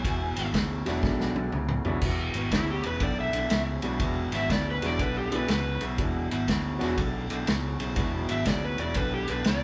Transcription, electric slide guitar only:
Already playing: G#5
2.53 E4
2.71 G4
2.86 B4
3.03 D5
3.20 E5
4.36 E5
4.52 D5
4.71 B4
4.86 D5
5.02 B4
5.17 G4
5.36 B4
5.53 B4
8.31 E5
8.47 D5
8.65 B4
8.79 D5
8.96 B4
9.14 G4
9.30 B4
9.48 D5

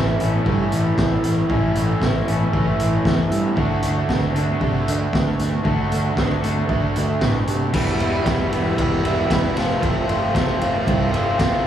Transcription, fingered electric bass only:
Already playing: A1
0.21 A1
0.46 G2
0.72 A1
0.97 A1
1.24 A1
1.50 A1
1.75 A1
2.02 A1
2.27 A1
2.53 A1
2.79 A1
3.05 E2
3.31 G2
3.57 D2
3.83 D2
4.10 D2
4.34 D2
4.61 C3
4.87 D2
5.13 D2
5.39 D2
5.65 D2
5.92 D2
6.17 D2
6.44 D2
6.69 D2
6.96 D2
7.22 A2
7.48 C3
7.74 E1
8.00 E1
8.26 E1
8.52 E1
8.79 E1
9.04 E1
9.30 E1
9.57 F1
9.83 F1
10.09 F1
10.35 F1
10.61 F1
10.87 C2
11.14 F1
11.40 F#1

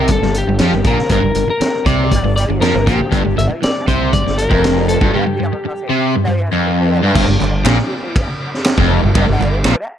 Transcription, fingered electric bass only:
0.09 G1
0.22 G1
0.47 G1
0.60 F2
0.72 G1
0.84 A#1
0.97 muted fingered electric bass stroke
1.10 G1
1.23 G1
1.35 G1
1.47 muted fingered electric bass stroke
1.60 muted fingered electric bass stroke
1.85 C2
2.12 G1
2.22 G1
2.48 G1
2.60 F2
2.74 G1
2.87 A#1
3.01 muted fingered electric bass stroke
3.12 G1
3.26 G1
3.38 G1
3.51 muted fingered electric bass stroke
3.64 muted fingered electric bass stroke
3.88 C2
4.13 G1
4.28 G1
4.51 F1
5.01 G1
7.15 G1
7.28 G1
7.41 G1
7.65 A#1
8.78 F1
9.03 G1
9.15 G1
9.28 G1
9.40 G1
9.65 A#1

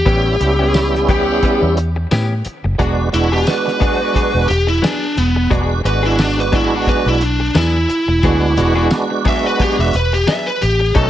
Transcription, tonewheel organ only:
0.05 G3 B3 C#4 E4
0.40 G3 B3 C#4 E4
0.58 G3 B3 C#4 E4
2.78 G#3 B3 D4 F#4
3.12 G#3 B3 D4 F#4
3.31 G#3 B3 D4 F#4
5.50 G#3 B3 D4 F#4
5.84 G#3 B3 D4 F#4
6.03 G#3 B3 D4 F#4
8.24 G#3 B3 D4 F#4
8.57 G#3 B3 D4 F#4
8.76 G#3 B3 D4 F#4
10.96 A3 C#4 D#4 F#4

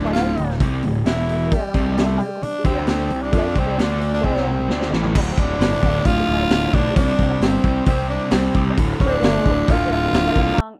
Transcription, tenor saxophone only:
Already playing: D4
0.13 F4
1.06 E4
1.53 G3
2.00 A3
2.22 G3
2.43 D4
2.66 C4
2.90 C4
3.23 D4
3.59 C4
3.83 D4
4.14 D4
4.25 C4
5.31 C4
5.39 D4
6.06 F4
6.74 D4
6.97 D4
7.44 C4
7.86 C4
8.10 D4
8.32 C4
9.01 D4
9.71 F4
9.92 F4

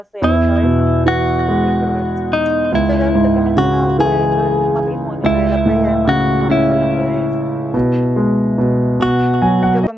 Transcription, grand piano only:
0.22 E2
0.63 B2
1.06 E3
1.48 G#3
2.72 C#2
3.15 G#2
3.57 C#3
3.99 E3
5.24 C#2
5.66 A2
6.07 C#3
6.49 C#4
7.74 B2
8.16 G#3
8.58 B2
9.00 B2
9.42 F#3 G#5
9.63 F#5
9.83 D#4 D#5

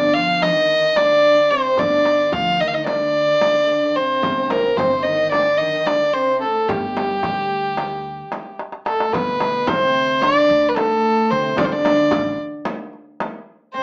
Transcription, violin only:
Already playing: D5
0.14 F5
0.42 D#5
0.97 D5
1.50 C5
1.79 D5
2.33 F5
2.60 D#5
2.67 F5
2.74 D#5
2.87 D5
3.96 C5
4.43 C5
4.50 A#4
4.77 C5
5.03 D#5
5.32 D5
5.57 D#5
5.86 D5
6.13 C5
6.41 A4
6.68 G4
8.87 A4
9.12 B4
9.68 C5
10.22 D5
10.69 B4
10.75 A4
11.31 C5
11.58 D5
11.65 C5
11.72 D5
13.74 C5

